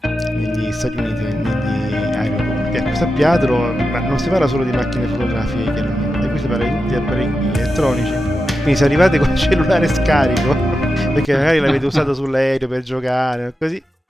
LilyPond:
<<
  \new Staff \with { instrumentName = "Clean electric guitar" } { \time 4/4 \key ees \major \tempo 4 = 64 ees'4 d'8 c'8 ees'8 ees'8 f'8 ees'8 | f'4 d'8 c'8 d'8 d'8 f'8 d'8 | ees'4 d'8 c'8 ees'8 ees'8 f'8 ees'8 | }
  \new Staff \with { instrumentName = "Ambient pad" } { \clef bass \time 4/4 \key ees \major << { c'1 | bes2 c'2 | c'1 | } \\ { <ees g>1 | <d aes>1 | <ees g>1 | } >> }
  \new Staff \with { instrumentName = "Analog synth bass" } { \clef bass \time 4/4 \key ees \major bes,,4 bes,,8 c,8 bes,,8 bes,,8 bes,,8 bes,,8 | bes,,4 bes,,8 c,8 bes,,8 bes,,8 bes,,8 bes,,8 | bes,,4 bes,,8 c,8 bes,,8 bes,,8 bes,,8 bes,,8 | }
  \new DrumStaff \with { instrumentName = "Drums" } \drummode { \time 4/4 r4 r4 r4 r4 | r4 r4 r4 r4 | <cymc bd tomfh>8. tomfh16 sn4 bd8 bd16 tomfh16 sn16 tomfh8. | }
>>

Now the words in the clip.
negli Stati Uniti, negli aeroporti. Ecco, sappiatelo, ma non si parla solo di macchine fotografiche chiaramente, qui si parla di tutti gli apparecchi elettronici. Quindi se arrivate con il cellulare scarico, perché magari l'avete usato sull'aereo per giocare, così,